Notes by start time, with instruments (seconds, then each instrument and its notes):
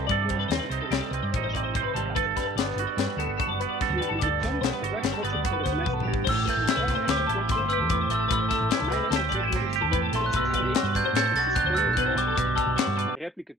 Already playing: clean electric guitar G3
0.07 fingered electric bass G2, clean electric guitar C3 D5, kick, closed hi-hat
0.11 clean electric guitar A4
0.28 clean electric guitar G3 C5, kick, closed hi-hat
0.39 clean electric guitar B4
0.48 fingered electric bass D#2, clean electric guitar C4 C5, snare, closed hi-hat
0.59 clean electric guitar B4
0.70 fingered electric bass C2, clean electric guitar D#4 C5, closed hi-hat
0.81 clean electric guitar A4
0.90 fingered electric bass C2, clean electric guitar G3 G4, snare, closed hi-hat
1.00 clean electric guitar A4
1.10 fingered electric bass C2, clean electric guitar C4 B4, closed hi-hat
1.22 fingered electric bass G2, clean electric guitar D5
1.32 fingered electric bass A1, clean electric guitar C5, kick, closed hi-hat
1.36 clean electric guitar D#4
1.43 clean electric guitar C5
1.53 clean electric guitar C4 D5, kick, closed hi-hat
1.63 clean electric guitar C5
1.74 clean electric guitar C3 C5, kick, closed hi-hat
1.83 clean electric guitar B4
1.94 fingered electric bass G#1, clean electric guitar G3 A4, closed hi-hat
2.15 fingered electric bass G1, clean electric guitar G2 A4 B4, kick, closed hi-hat
2.25 clean electric guitar A4
2.36 clean electric guitar G3 B4, kick, snare, closed hi-hat
2.47 clean electric guitar A4
2.55 fingered electric bass G1, clean electric guitar B3 D5, snare, closed hi-hat
2.66 clean electric guitar B4
2.76 fingered electric bass G1, clean electric guitar F#4, closed hi-hat
2.87 clean electric guitar D5
2.96 fingered electric bass G2, clean electric guitar G3 B4, snare, closed hi-hat
3.17 fingered electric bass D2, clean electric guitar B3 A4, closed hi-hat
3.27 fingered electric bass G1
3.37 clean electric guitar F#4 A4, kick, closed hi-hat
3.47 fingered electric bass F#1, clean electric guitar D5
3.60 clean electric guitar B3 B4, closed hi-hat
3.69 clean electric guitar D5
3.79 clean electric guitar G2 A4 B4, kick, snare, closed hi-hat
3.89 fingered electric bass D2, clean electric guitar C5
3.98 clean electric guitar G3 B4
4.02 closed hi-hat
4.08 fingered electric bass G1, clean electric guitar A4
4.19 fingered electric bass D2, clean electric guitar D5, kick, closed hi-hat
4.23 clean electric guitar G2 A4
4.40 clean electric guitar G3 C5, kick, closed hi-hat
4.44 snare
4.51 clean electric guitar B4
4.61 fingered electric bass B1, clean electric guitar B3 C5, snare, closed hi-hat
4.73 clean electric guitar B4
4.82 fingered electric bass G1, clean electric guitar F#4 C5, closed hi-hat
4.92 clean electric guitar A4
5.01 fingered electric bass G1, clean electric guitar G3 G4, snare, closed hi-hat
5.12 clean electric guitar A4
5.23 fingered electric bass G1, clean electric guitar B3 B4, closed hi-hat
5.32 fingered electric bass D2, clean electric guitar D5
5.43 fingered electric bass F#1, clean electric guitar F#4 B4, kick, closed hi-hat
5.53 clean electric guitar B4
5.64 fingered electric bass D2, clean electric guitar B3 C5, kick, snare, closed hi-hat
5.73 clean electric guitar B4
5.83 fingered electric bass B1, clean electric guitar B4, kick, high tom
5.93 clean electric guitar A4
6.00 clean electric guitar G4, mid tom
6.05 fingered electric bass A1, clean electric guitar G2
6.14 kick
6.24 fingered electric bass A1, clean electric guitar C5, kick, crash
6.29 clean electric guitar A2, glockenspiel E6
6.34 clean electric guitar G4
6.45 clean electric guitar A3 B4, kick, closed hi-hat
6.50 clean electric guitar A4, glockenspiel G6
6.57 fingered electric bass A1
6.64 clean electric guitar G4, closed hi-hat
6.69 clean electric guitar E4, glockenspiel E6, snare
6.76 fingered electric bass C2, clean electric guitar B4
6.88 clean electric guitar C4, kick, snare, closed hi-hat
6.95 clean electric guitar C5
7.05 fingered electric bass D2, clean electric guitar B4, closed hi-hat
7.09 clean electric guitar G4, glockenspiel D6, snare
7.17 clean electric guitar C5
7.26 fingered electric bass A1, clean electric guitar E4 A4, closed hi-hat
7.38 clean electric guitar F#4
7.48 clean electric guitar C4 G4, glockenspiel C6, kick, snare, closed hi-hat
7.57 fingered electric bass G1, clean electric guitar C5
7.69 clean electric guitar B4, glockenspiel E6, closed hi-hat
7.73 clean electric guitar G4
7.79 fingered electric bass E2, clean electric guitar A4
7.90 clean electric guitar A2 B4, glockenspiel D6, kick, closed hi-hat
8.01 clean electric guitar C5
8.09 fingered electric bass A1, clean electric guitar A3 C5, closed hi-hat
8.14 glockenspiel E6
8.19 clean electric guitar A4
8.28 fingered electric bass A1, clean electric guitar A2 B4, kick, closed hi-hat
8.33 glockenspiel E6
8.39 clean electric guitar C5
8.49 clean electric guitar A3 A4, glockenspiel E6, kick, snare, closed hi-hat
8.61 fingered electric bass A1
8.69 clean electric guitar B4, snare, closed hi-hat
8.73 clean electric guitar E4
8.79 fingered electric bass C2, clean electric guitar A4
8.90 clean electric guitar C4 B4, snare, closed hi-hat
9.10 fingered electric bass D2, clean electric guitar A4, snare, closed hi-hat
9.16 clean electric guitar G4 C5
9.29 fingered electric bass A1, clean electric guitar D5, kick, closed hi-hat
9.35 clean electric guitar D4
9.39 clean electric guitar E4 F#4
9.52 clean electric guitar C4, kick, snare, closed hi-hat
9.60 fingered electric bass G1, clean electric guitar G4
9.73 clean electric guitar G4, closed hi-hat
9.81 fingered electric bass E2, clean electric guitar A4
9.91 clean electric guitar A2 B4, kick, closed hi-hat
10.02 clean electric guitar A4
10.12 fingered electric bass A#1, clean electric guitar A3 A4, snare, closed hi-hat
10.16 glockenspiel C6
10.24 clean electric guitar C5, glockenspiel F#6
10.33 fingered electric bass B1, clean electric guitar B2 B4, glockenspiel E6, kick, closed hi-hat
10.45 clean electric guitar G4
10.54 clean electric guitar G3 B4, kick, closed hi-hat
10.62 fingered electric bass B1, clean electric guitar A4
10.75 clean electric guitar F#4 G4, snare, closed hi-hat
10.83 fingered electric bass G2, clean electric guitar B4
10.95 clean electric guitar D4, glockenspiel G6, kick, snare, closed hi-hat
11.05 clean electric guitar C5
11.13 fingered electric bass A2, clean electric guitar A4 B4, glockenspiel G6, snare, closed hi-hat
11.25 clean electric guitar C5
11.34 fingered electric bass B1, clean electric guitar A4, glockenspiel A6, snare, closed hi-hat
11.38 clean electric guitar F#4
11.46 clean electric guitar F#4
11.55 clean electric guitar D4 G4, glockenspiel F#6, kick, closed hi-hat
11.64 fingered electric bass D2, clean electric guitar C5
11.75 clean electric guitar A4 B4, glockenspiel E6, closed hi-hat
11.85 fingered electric bass B1, clean electric guitar A4
11.93 glockenspiel F#6, kick, closed hi-hat
11.98 clean electric guitar B2 B4
12.06 clean electric guitar C5
12.15 fingered electric bass B1, clean electric guitar G3 C5, glockenspiel D6, closed hi-hat
12.27 clean electric guitar A4
12.36 fingered electric bass B1, clean electric guitar B2 B4, glockenspiel D6, kick, closed hi-hat
12.46 clean electric guitar C5
12.56 clean electric guitar G3 A4, glockenspiel E6, kick, closed hi-hat
12.66 fingered electric bass B1
12.76 clean electric guitar F#4 B4, glockenspiel D6, snare, closed hi-hat
12.86 fingered electric bass G2, clean electric guitar A4
12.96 clean electric guitar D4 B4, closed hi-hat